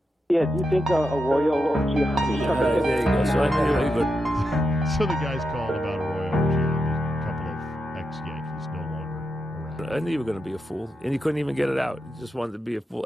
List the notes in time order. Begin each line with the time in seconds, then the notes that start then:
0.40 D#2 D#5
0.64 G5
0.86 A#5
1.09 D#5
1.31 D#4 A#4
1.53 G5
1.74 C#2 D#5
1.96 G5
2.17 A#5
2.40 D#5
2.62 D#4 A#4
2.84 G5
3.06 C2 D#5
3.28 D#4 G#5
3.52 C6
3.75 A#1 D5
4.00 D4 G#5
4.25 C6
4.52 D#2 D#5
4.82 G5
5.10 A#5
5.39 D#5
5.69 D#4 A#4
6.00 G5
6.32 D#2 A#2 G3 A#3 D#4 G4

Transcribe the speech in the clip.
Yeah, do you think uh, Arroyo or Giambi? Uh, there you go. So I know you're good. so the guy's calling about Arroyo or Giambi a couple of ex Yankees no longer around. I knew you were going to be a fool, and you couldn't even get it out. You just wanted to be a fool.